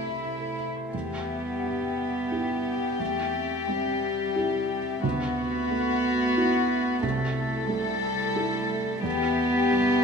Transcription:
0.00 0.89 C2 soft
0.00 0.93 C3 soft
0.00 0.94 A3 medium
0.00 0.97 C4 soft
0.00 0.40 E4 medium
0.00 0.58 E4 soft
0.00 0.70 E4 soft
0.00 0.94 E4 medium
0.00 0.39 A4 soft
0.00 0.54 A4 soft
0.00 0.96 B4 medium
0.00 0.90 E5 medium
0.00 0.21 A5 soft
0.05 0.57 E5 soft
0.22 0.97 A5 soft
0.40 0.97 A4 soft
0.59 4.49 E5 soft
0.77 0.97 C5 soft
0.93 2.96 E2 soft
0.93 2.97 G3 soft
0.93 3.02 B3 medium
0.93 5.00 G4 soft
0.93 7.00 E5 medium
0.93 2.97 F#5 medium
1.64 2.73 B3 soft
2.32 2.96 E4 soft
2.32 2.96 G4 soft
3.00 5.00 E2 soft
3.00 3.70 A3 medium
3.00 5.04 C4 soft
3.00 5.04 G4 soft
3.68 5.03 G3 medium
3.68 4.77 C4 soft
4.36 4.99 E4 soft
4.36 4.99 G4 soft
5.03 6.99 D2 soft
5.03 9.05 A3 medium
5.03 7.04 B3 medium
5.03 7.03 F#4 medium
5.03 6.99 F#4 medium
5.71 6.77 A3 soft
6.37 6.99 E4 soft
6.37 6.99 F#4 soft
7.03 9.00 C2 soft
7.03 7.70 A3 medium
7.03 9.05 E4 medium
7.03 9.01 A4 medium
7.03 10.03 E5 medium
7.68 9.03 G3 medium
7.68 8.77 A3 soft
8.36 9.01 E4 soft
8.36 9.01 A4 soft
9.03 10.03 E2 medium
9.03 10.03 G3 medium
9.03 10.03 B3 loud
9.03 10.03 G4 medium
9.03 10.03 F#5 medium
9.71 10.03 G3 soft

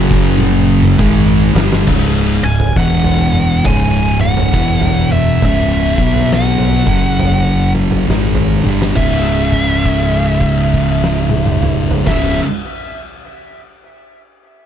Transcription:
0.00 0.95 F#1 loud
0.00 0.98 F#2 loud
0.00 0.99 C#3 loud
0.00 0.99 F#3 loud
0.11 kick medium
0.38 high tom medium
0.83 mid tom medium
0.99 1.51 G#1 medium
0.99 1.53 G#2 loud
0.99 1.54 D#3 loud
0.99 1.54 G#3 loud
0.99 kick loud
1.55 1.86 G1 loud
1.55 1.87 G2 medium
1.55 1.87 D3 loud
1.55 1.88 G3 loud
1.55 snare loud
1.73 snare loud
1.87 2.40 C#1 medium
1.87 2.42 C#2 loud
1.87 2.42 G#2 loud
1.87 2.43 C#3 loud
1.87 kick loud
1.87 floor tom medium
1.87 crash loud
2.43 2.74 C#1 medium
2.43 2.70 C#2 medium
2.43 2.70 G#2 medium
2.43 2.77 G#5 loud
2.60 floor tom medium
2.76 3.61 E1 medium
2.76 3.64 E2 medium
2.76 3.64 B2 medium
2.76 3.64 E3 loud
2.76 3.65 F#5 loud
2.76 kick loud
3.04 floor tom medium
3.32 mid tom medium
3.64 4.49 C#1 medium
3.64 4.52 C#2 medium
3.64 4.52 G#2 medium
3.64 4.53 C#3 medium
3.64 4.20 G#5 loud
3.64 kick loud
3.64 floor tom medium
4.21 5.12 F#5 loud
4.21 mid tom medium
4.37 floor tom medium
4.37 mid tom medium
4.53 5.38 E1 medium
4.53 5.41 E2 medium
4.53 5.41 B2 medium
4.53 5.42 E3 loud
4.53 kick loud
4.81 floor tom medium
5.09 5.44 E5 medium
5.09 mid tom medium
5.42 5.94 C#1 loud
5.42 5.96 C#2 medium
5.42 5.96 G#2 medium
5.42 5.97 C#3 loud
5.42 6.33 E5 medium
5.42 kick loud
5.42 floor tom medium
5.98 6.83 B1 medium
5.98 6.85 B2 medium
5.98 6.85 F#3 medium
5.98 6.85 B3 medium
5.98 kick loud
6.14 floor tom medium
6.33 7.72 F#5 medium
6.33 snare medium
6.58 floor tom medium
6.86 8.04 F#1 medium
6.86 8.07 F#2 loud
6.86 8.07 C#3 loud
6.86 8.08 F#3 loud
6.86 kick medium
6.86 mid tom medium
7.20 floor tom medium
7.75 mid tom medium
7.91 floor tom medium
7.91 mid tom medium
8.07 8.60 G#1 medium
8.07 8.62 G#2 medium
8.07 8.62 D#3 medium
8.07 8.62 G#3 loud
8.07 snare medium
8.35 floor tom medium
8.63 8.95 G1 loud
8.63 8.95 G2 medium
8.63 8.96 D3 medium
8.63 8.96 G3 medium
8.63 high tom medium
8.82 snare medium
8.95 11.90 C#1 medium
8.95 12.06 C#2 medium
8.95 12.08 G#2 loud
8.95 12.10 C#3 loud
8.95 11.90 E5 medium
8.95 kick loud
8.95 crash medium
9.53 kick medium
9.53 crash soft
9.69 crash soft
9.86 kick medium
9.86 crash soft
10.13 crash soft
10.41 kick medium
10.41 crash soft
10.58 crash soft
10.74 kick medium
10.74 crash medium
11.04 snare medium
11.29 high tom medium
11.46 mid tom medium
11.63 mid tom loud
11.91 floor tom loud
12.06 12.39 C#1 medium
12.06 12.41 C#2 medium
12.06 12.42 G#2 medium
12.06 12.43 C#3 loud
12.06 12.39 E5 medium
12.06 kick loud
12.06 snare loud
12.06 crash loud

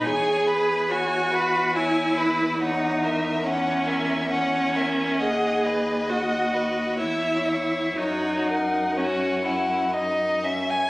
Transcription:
0.04 5.21 E2 medium
0.04 0.91 G#4 medium
0.04 0.48 C#5 soft
0.04 0.49 G#5 medium
0.47 0.90 B4 soft
0.47 0.93 B5 soft
0.89 1.77 F#4 medium
0.89 1.32 C#5 soft
0.89 1.36 G#5 soft
1.31 1.74 B4 soft
1.31 1.75 B5 soft
1.75 2.61 E4 medium
1.75 2.19 C#5 soft
1.75 2.20 G#5 soft
2.17 2.59 B4 soft
2.17 2.61 B5 soft
2.60 3.44 D#4 medium
2.60 3.05 C#5 soft
2.60 3.06 F#5 soft
3.04 3.45 A#4 soft
3.04 3.47 E5 soft
3.44 4.28 C#4 medium
3.44 3.87 C#5 soft
3.44 3.89 F#5 soft
3.85 4.28 A#4 soft
3.85 4.30 E5 soft
4.29 5.23 C#4 medium
4.29 4.76 C#5 soft
4.29 4.77 F#5 soft
4.74 5.19 A#4 soft
4.74 5.20 E5 soft
5.20 7.01 D#2 soft
5.20 6.11 G#4 medium
5.20 5.68 D#5 soft
5.20 5.67 F#5 soft
5.65 6.11 B4 soft
5.65 6.11 D#5 soft
6.09 6.99 F#4 medium
6.09 6.56 D#5 soft
6.09 6.54 F#5 soft
6.53 6.99 B4 soft
6.53 6.98 D#5 soft
6.98 7.98 E2 soft
6.98 7.99 E4 medium
6.98 7.48 C#5 soft
6.98 7.50 E5 soft
7.46 7.98 C#5 soft
7.46 7.96 E5 soft
7.96 10.68 F#2 soft
7.96 8.99 D#4 soft
7.96 8.51 F#4 soft
7.96 8.48 C#5 soft
8.47 8.97 A#4 soft
8.47 8.98 F#5 soft
8.97 9.95 C#4 soft
8.97 9.43 F#4 soft
8.97 9.47 C#5 soft
9.45 9.95 E4 soft
9.45 9.94 F#5 soft
9.93 10.45 D#4 soft
9.93 10.46 D#5 soft
10.43 10.89 C#4 soft
10.43 10.71 E5 soft
10.70 10.89 G#5 medium

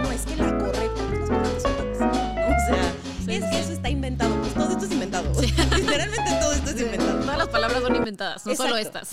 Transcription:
0.03 0.37 G#1 medium
0.03 snare medium
0.03 hi-hat pedal medium
0.26 snare soft
0.38 1.05 A1 medium
0.38 0.59 G#3 medium
0.38 0.59 B3 medium
0.38 0.60 C#4 medium
0.38 0.60 E4 medium
0.38 brush sweep soft
0.64 0.76 B4 medium
0.73 snare medium
0.73 hi-hat pedal medium
0.78 0.97 A4 medium
0.95 1.10 G4 medium
0.95 snare soft
1.08 1.61 E1 medium
1.08 brush sweep soft
1.12 1.32 G#4 medium
1.29 1.42 G#3 medium
1.29 1.42 B3 medium
1.29 1.43 C#4 medium
1.29 1.43 F#4 medium
1.29 1.44 A4 medium
1.44 1.66 B4 medium
1.44 snare medium
1.44 hi-hat pedal soft
1.65 1.78 F#1 medium
1.65 1.78 C#5 loud
1.65 snare soft
1.78 2.44 G#1 medium
1.78 2.00 B4 medium
1.78 brush sweep soft
2.00 2.12 A#3 medium
2.00 2.12 B3 medium
2.00 2.12 D#4 medium
2.00 2.12 F#4 medium
2.00 2.13 D#5 medium
2.13 2.36 F#5 medium
2.13 snare medium
2.13 hi-hat pedal medium
2.37 2.49 E5 medium
2.48 2.80 C#2 medium
2.48 2.70 F5 medium
2.48 brush sweep soft
2.70 2.82 B3 medium
2.70 2.82 C#4 medium
2.70 2.82 F4 medium
2.70 2.82 G#4 medium
2.70 2.80 C#5 loud
2.82 3.15 F2 medium
2.82 snare medium
2.82 hi-hat pedal medium
3.04 snare soft
3.17 3.83 F#2 medium
3.17 brush sweep medium
3.42 3.53 E5 medium
3.51 3.75 C#5 medium
3.51 snare medium
3.51 hi-hat pedal medium
3.86 4.39 C#2 medium
3.86 brush sweep soft
4.21 4.41 A3 medium
4.21 4.41 C#4 medium
4.21 4.41 E4 medium
4.21 4.42 G#4 medium
4.21 snare medium
4.21 hi-hat pedal soft
4.42 4.55 A1 medium
4.42 snare soft
4.55 5.22 G#1 medium
4.55 4.75 A#3 medium
4.55 4.76 C4 medium
4.55 4.76 D#4 medium
4.55 4.76 F#4 medium
4.55 brush sweep soft
4.90 snare medium
4.90 hi-hat pedal medium
5.12 snare soft
5.25 5.78 C2 medium
5.25 brush sweep soft
5.60 snare medium
5.60 hi-hat pedal soft
5.82 snare soft
5.94 6.38 C#2 medium
5.94 brush sweep soft
6.18 6.30 G#5 medium
6.29 6.44 E5 medium
6.29 snare medium
6.29 hi-hat pedal medium
6.41 6.52 E2 medium
6.51 6.63 D2 medium
6.51 snare soft
6.63 7.16 G#1 medium
6.63 brush sweep soft
6.98 7.18 G#3 medium
6.98 7.18 B3 medium
6.98 7.18 C#4 medium
6.98 7.19 E4 medium
6.98 snare medium
6.98 hi-hat pedal soft
7.20 7.32 A#1 medium
7.20 snare soft
7.33 7.99 A1 medium
7.33 7.56 C#5 medium
7.33 brush sweep soft
7.56 7.68 D5 medium
7.68 7.89 B4 medium
7.68 snare medium
7.68 hi-hat pedal medium
7.88 8.04 G3 medium
7.88 8.04 B3 medium
7.88 8.04 C#4 medium
7.88 8.04 E4 medium
7.88 8.03 A#4 medium

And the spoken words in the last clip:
no, es que la correcta, pues las correctas son todas, ¿no? O sea, Sí, es sí, que eso está inventado, pues todo esto es inventado. Literalmente todo esto es inventado. Todas ¿no? las palabras son inventadas, no solo estas.